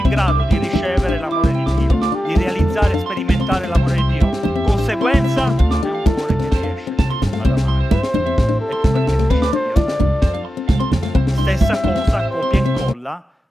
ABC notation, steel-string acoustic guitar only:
X:1
M:4/4
L:1/16
Q:1/4=130
K:C
V:1 name="Steel-string acoustic guitar"
C2 D2 E2 D C2 D2 E2 C2 A, | C2 D2 E2 D C2 D2 C2 C2 A, | z4 E2 D C2 D2 C2 C2 A, | C2 D2 E2 D C2 D2 C2 C2 A, |
C2 z2 E2 D C2 D2 C2 C2 A, | C2 D2 E2 D z2 D2 C2 C2 A, | C2 D2 E2 D C2 z2 C2 C2 A, |]